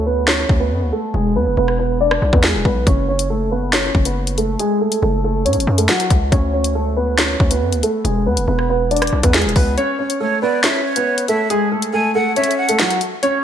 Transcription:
Already playing: D2
0.06 B3 B4
0.28 C#4 C#5, snare
0.49 D2, kick
0.60 B3 B4
0.71 F#2
0.82 D2
0.92 A3 A4
1.14 E1 G#3 G#4
1.36 E2 B3 B4
1.47 E1
1.57 E1 B3 B4
1.68 cross-stick
1.79 B3 B4
2.00 D4 D5
2.11 cross-stick
2.22 B1
2.33 E2 B3 B4, kick
2.44 G#3 G#4, snare
2.54 D1
2.65 B1 B3 B4, kick
2.87 F#1 C#4 C#5, kick, closed hi-hat
3.09 C#4 C#5
3.19 closed hi-hat
3.30 A3 A4
3.51 B3 B4
3.73 C#4 C#5, snare, closed hi-hat
3.95 F#1, kick
4.05 B3 B4, closed hi-hat
4.27 closed hi-hat
4.38 A3 A4, closed hi-hat
4.59 G#3 G#4, closed hi-hat
4.81 A3 A4
4.92 closed hi-hat
5.02 F#1 A3 A4
5.24 A3 A4
5.45 A2 C#4 C#5, closed hi-hat
5.53 F#1, closed hi-hat
5.60 closed hi-hat
5.67 F#2
5.78 A3 A4, closed hi-hat
5.89 F#3 F#4, snare, closed hi-hat
6.00 closed hi-hat
6.10 C#2, kick, closed hi-hat
6.32 D2 C#4 C#5, kick, closed hi-hat
6.53 C#4 C#5
6.64 closed hi-hat
6.75 A3 A4
6.97 B3 B4
7.18 C#4 C#5, snare, closed hi-hat
7.40 D2, kick
7.51 B3 B4, closed hi-hat
7.61 F#2
7.72 D2, closed hi-hat
7.83 A3 A4, closed hi-hat
8.05 E1 G#3 G#4, closed hi-hat
8.26 E2 B3 B4
8.37 E1, closed hi-hat
8.48 E1 B3 B4
8.59 cross-stick
8.69 B3 B4
8.91 D4 D5, closed hi-hat
8.96 closed hi-hat
9.02 cross-stick, closed hi-hat
9.07 closed hi-hat
9.13 B1
9.23 E2 B3 B4, kick, closed hi-hat
9.34 G#3 G#4, snare, closed hi-hat
9.42 D1, closed hi-hat
9.49 closed hi-hat
9.56 C#2 B3 B4, kick, open hi-hat
9.78 C#4 C#5, closed hi-hat
9.99 C#4 C#5
10.10 closed hi-hat
10.20 A3 A4 C#5
10.42 B3 B4 D5
10.64 C#4 C#5 E5, snare, closed hi-hat
10.85 C#5
10.96 B3 B4, closed hi-hat
11.18 closed hi-hat
11.28 A3 A4 E5, closed hi-hat
11.50 G#3 G#4, closed hi-hat
11.72 A3 A4
11.82 closed hi-hat
11.93 A3 A4 G#5
12.15 A3 A4 F#5
12.36 C#4 C#5 E5, closed hi-hat
12.44 closed hi-hat
12.51 closed hi-hat
12.58 F#5
12.69 A3 A4, closed hi-hat
12.79 F#3 F#4, snare, closed hi-hat
12.90 closed hi-hat
13.01 closed hi-hat
13.23 C#4 C#5, closed hi-hat

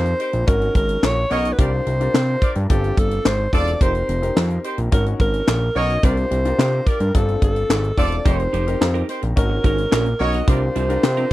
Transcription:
Already playing: F2 C4 D#4 G4 A#4 C5
0.06 closed hi-hat
0.20 D#4 G4 C5, closed hi-hat
0.33 A#1, closed hi-hat
0.47 G#1 C#4 D#4 F#4 A#4, kick, closed hi-hat
0.62 closed hi-hat
0.75 G#1 A#4, kick, closed hi-hat
0.89 closed hi-hat
1.03 A#1 C#5, snare, clap
1.30 B1 C#4 D#4 F#4 A#4 C#5 D#5, open hi-hat
1.45 closed hi-hat
1.53 B4
1.58 C2 D4 F4 G4 A#4 C5 D5, kick, closed hi-hat
1.86 C2, closed hi-hat
2.00 D4 F4 G4 A#4, closed hi-hat
2.14 C3, snare, clap
2.42 G4 A#4 D5, kick, closed hi-hat
2.55 G2, closed hi-hat
2.69 G1 C4 D4 F4 G4 A4, kick, closed hi-hat
2.84 closed hi-hat
2.97 G1 A4, kick, closed hi-hat
3.11 closed hi-hat
3.25 G#1 C5, snare, clap
3.53 E1 C4 D4 F4 A4 D5, kick, open hi-hat
3.67 closed hi-hat
3.81 F1 C4 D#4 G4 A#4 C5, kick, closed hi-hat
3.95 closed hi-hat
4.09 F1, closed hi-hat
4.22 C4 D#4 G4 A#4, closed hi-hat
4.37 F2, snare, clap
4.50 closed hi-hat
4.64 D#4 G4 C5, closed hi-hat
4.78 A#1, closed hi-hat
4.92 G#1 C#4 D#4 F#4 A#4, kick, closed hi-hat
5.06 closed hi-hat
5.20 G#1 A#4, kick, closed hi-hat
5.34 closed hi-hat
5.48 A#1, snare, clap
5.75 B1 C#4 D#4 F#4 A#4 C#5 D#5, open hi-hat
5.90 closed hi-hat
6.03 C2 D4 F4 G4 A#4 C5 D5, kick, closed hi-hat
6.17 closed hi-hat
6.31 C2, closed hi-hat
6.45 D4 F4 G4 A#4, closed hi-hat
6.58 C3, snare, clap
6.86 G4 A#4 D5, kick, closed hi-hat
7.00 G2, closed hi-hat
7.14 G1 C4 D4 F4 A4, kick, closed hi-hat
7.28 closed hi-hat
7.42 G1 A4, kick, closed hi-hat
7.56 closed hi-hat
7.70 G#1, snare, clap
7.84 closed hi-hat
7.97 E1 C4 D4 F4 A4 D5, kick, open hi-hat
8.12 closed hi-hat
8.25 F1 C4 D#4 G4 A#4 C5, kick, closed hi-hat
8.40 closed hi-hat
8.53 F1 D#4 G4 C5, closed hi-hat
8.67 C4 D#4 G4 A#4, closed hi-hat
8.81 F2, snare, clap
8.94 D#4 G4 A#4, closed hi-hat
9.08 D#4 G4 C5, muted clean electric guitar stroke, closed hi-hat
9.22 A#1, muted clean electric guitar stroke, closed hi-hat
9.36 G#1 C#4 D#4 F#4 A#4, kick, closed hi-hat
9.50 muted clean electric guitar stroke
9.64 G#1 C#4 F#4 A#4, kick, closed hi-hat
9.78 muted clean electric guitar stroke, closed hi-hat
9.91 A#1 C#4 F#4 A#4, snare, clap
10.06 muted clean electric guitar stroke, closed hi-hat
10.20 B1 C#4 D#4 F#4 A#4 C#5 D#5, muted clean electric guitar stroke, open hi-hat
10.33 C#4 F#4 A#4, closed hi-hat
10.47 C2 D4 F4 G4 A#4 C5 D5, kick, closed hi-hat
10.75 C2 D4 F4 C5, closed hi-hat
10.89 D4 F4 G4 A#4, closed hi-hat
11.03 C3, muted clean electric guitar stroke, snare, clap
11.17 D4 F4 A#4, closed hi-hat

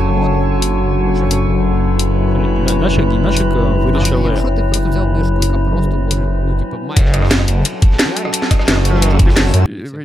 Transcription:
Already playing: F#1 F#3 C#4 F#4 A4
0.62 open hi-hat
1.31 open hi-hat
1.48 F#1 E4 B4
1.99 open hi-hat
2.68 open hi-hat
3.37 open hi-hat
4.05 open hi-hat
4.74 open hi-hat
5.42 open hi-hat
6.11 open hi-hat
6.96 F#1 F#3 C#4 F#4 A4, kick, closed hi-hat, ride
7.05 snare
7.14 cross-stick, closed hi-hat, ride
7.22 cross-stick, snare
7.30 snare, closed hi-hat, ride
7.39 cross-stick, snare
7.48 F#1, open hi-hat, ride
7.65 closed hi-hat, ride
7.82 kick, closed hi-hat, ride
7.91 snare
7.99 snare, closed hi-hat, ride
8.09 ride
8.17 open hi-hat, ride
8.25 cross-stick
8.33 closed hi-hat, ride
8.42 snare
8.51 kick, cross-stick, closed hi-hat, ride
8.59 cross-stick, snare
8.68 F#1, snare, closed hi-hat, ride
8.77 cross-stick, snare
8.85 snare, open hi-hat, ride
8.94 snare
9.02 closed hi-hat, ride
9.19 kick, closed hi-hat, ride
9.28 snare
9.37 snare, closed hi-hat, ride
9.54 F#2, open hi-hat, ride

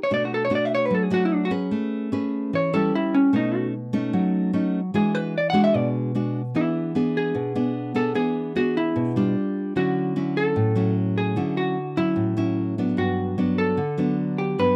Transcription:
0.03 C#5
0.10 B2 A3 D4 F#4 D5
0.25 F#4
0.34 A4
0.45 C#5
0.50 A3 D4 F#4
0.55 D5
0.65 E5
0.75 C#5
0.86 B4
0.91 F#3
0.95 A4
1.04 G#4
1.10 A3 D4 F#4
1.25 E4
1.34 D4
1.45 F#4
1.51 C#4 G#4 B4
1.71 A3
2.12 C#4 G#4 B4
2.53 E3 C#5
2.73 G3 C#4 E4 A4
2.95 E4
3.15 C#4
3.33 B2 A3 C#4 D#4
3.55 F#4
3.93 A3 C#4 D#4
4.13 F#3
4.53 A3 C#4 D#4
4.94 E3 G#3 D4 F#4 G#4
5.15 B4
5.38 D5
5.50 G#3 F#5
5.54 D4 F#4
5.64 E5
5.74 B2 D5
6.15 G#3 D4 F#4
6.55 E3 B3 D4 E4 G#4
6.95 B3 D4 G#4
7.17 G#4
7.35 B2
7.55 B3 D4 G#4
7.95 B3 D4 G#4 A4
8.15 E3 B3 D4 G#4
8.56 B3 D4 F#4 G#4
8.77 E4
8.96 B2
9.16 G3 D4 F4
9.76 D3 F#3 C#4 E4 F#4
10.16 F#3 C#4 E4
10.37 A4
10.56 A2
10.76 F#3 C#4 E4
11.18 G#4
11.36 D3 F#3 C#4 E4
11.57 F#4
11.97 F#3 C#4 E4
12.16 A2
12.37 F#3 C#4 E4
12.78 F#3 B3 D4
12.97 G2 F#4
13.38 F#3 B3 D4
13.58 A4
13.77 D3
13.98 F#3 B3 D4
14.38 G4
14.59 G2 F#3 B3 D4 B4

